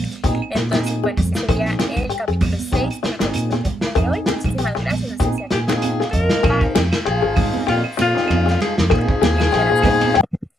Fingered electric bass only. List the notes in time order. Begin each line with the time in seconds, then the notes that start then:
0.24 A#2
0.55 A#2
1.17 F2
1.36 muted fingered electric bass stroke
1.49 A#1
1.97 G#1
2.28 F2
2.73 A#1
3.05 muted fingered electric bass stroke
3.22 G#1
3.34 A#2
3.96 F2
4.28 muted fingered electric bass stroke
4.45 A#1
4.77 A#1
5.20 A#2
5.52 A#2
6.13 F2
6.32 muted fingered electric bass stroke
6.44 A#1
6.77 F2
7.07 A#1
7.24 G#1
7.68 A#2
7.99 A#2
8.30 F2
8.79 F2
8.92 A#2
9.22 D#2
9.54 A#1
9.71 A#2
10.16 F2